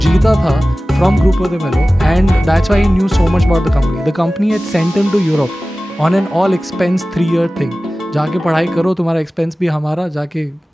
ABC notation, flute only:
X:1
M:4/4
L:1/16
Q:"Swing 16ths" 1/4=108
K:C#m
V:1 name="Flute"
z2 e z3 g f e z2 g f z g z | f z e f z2 a g f z e z e z c z | z16 | z16 |]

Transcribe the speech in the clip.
जीता था from Grupo de Melo, and that's why he knew so much about the company. The company had sent him to Europe on an all expense three year thing. जाके पढ़ाई करो तुम्हारा एक्सपेंस भी हमारा जाके